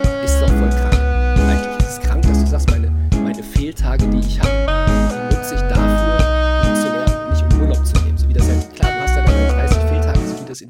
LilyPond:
<<
  \new Staff \with { instrumentName = "Clean electric guitar" } { \time 4/4 \key cis \minor \tempo 4 = 68 r8 <gis cis' e' gis'>8 r8 <gis cis' e' gis'>8 r8 <gis cis' e' gis'>8 r8 <gis cis' e' gis'>8 | r8 <gis b dis' gis'>8 r8 <gis b dis' gis'>8 r8 <gis b dis' gis'>8 r8 <gis b dis' gis'>8 | r8 <fis a dis' fis'>8 r8 <fis a dis' fis'>8 r8 <fis a dis' fis'>8 r8 <fis a dis' fis'>8 | }
  \new Staff \with { instrumentName = "Tenor saxophone" } { \time 4/4 \key cis \minor cis'8 b2~ b8 r4 | r4 cis'16 dis'8 b8. dis'4.~ | dis'4 r4 fis'8 cis'16 b16 a8 r8 | }
  \new Staff \with { instrumentName = "Sub bass" } { \clef bass \time 4/4 \key cis \minor r16 cis,16 b,,8 cis,16 b,,16 cis,16 r8 b,,16 cis,8 dis,8 r8 | r16 gis,,16 fis,,8 gis,,16 fis,,16 gis,,16 r8 fis,,16 gis,,8 b,,8 r8 | r16 dis,16 cis,8 dis,16 cis,16 dis,16 r8 b,,16 cis,8 dis,8 r8 | }
  \new DrumStaff \with { instrumentName = "Drums" } \drummode { \time 4/4 <hh bd>8 <hh bd>16 hh16 <hh bd ss>8 <hho bd>16 hh16 <hh bd>8 <hh bd>16 hh16 <hh bd ss>8 <hh bd>16 hh16 | <hh bd>8 <hh bd>16 hh16 <hh bd ss>8 <hho bd>16 hh16 <hh bd>8 <hh bd>16 hh16 <hh bd ss>8 <hh bd>16 hh16 | <hh bd>8 <hh bd>16 hh16 <hh bd ss>8 <hho bd>16 hh16 <hh bd>8 <hho bd ss>16 hh16 <hh bd ss>8 <hho bd>16 hh16 | }
>>